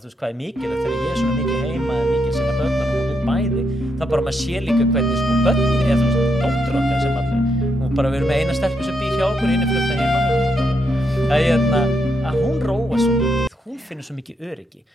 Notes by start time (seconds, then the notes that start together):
0.56 C2 C4 A#4
0.86 G4 C5
1.15 A#3
1.45 G4 C5
1.75 C4 A#4
2.04 A#4
2.34 C4 D5
2.63 C4 D5
2.93 G4
3.23 A#3
3.51 G4
3.81 C4
4.10 A#4
4.39 C4
4.68 C2 A#3 D5
4.97 G4 D#5
5.28 A#3
5.54 G4 D#5
5.82 D5
5.86 A#3
6.15 A#4
6.41 C4 F5
6.71 C2 C#4 F5
7.02 G#4
7.31 A#3
7.61 G#4
7.91 C#4
8.20 A#4 C#5
8.51 C4
8.79 C2 C4 D#5
9.11 G4
9.38 A#3 G5
9.67 G4 G5
9.98 C4 F5
10.29 A#4
10.57 C4 D#5
10.85 C4 D5
11.16 G4
11.46 A#3
11.75 G4
12.05 C4
12.33 A#4
12.63 C4
12.92 C2 A#3 A#4
13.21 G4 C5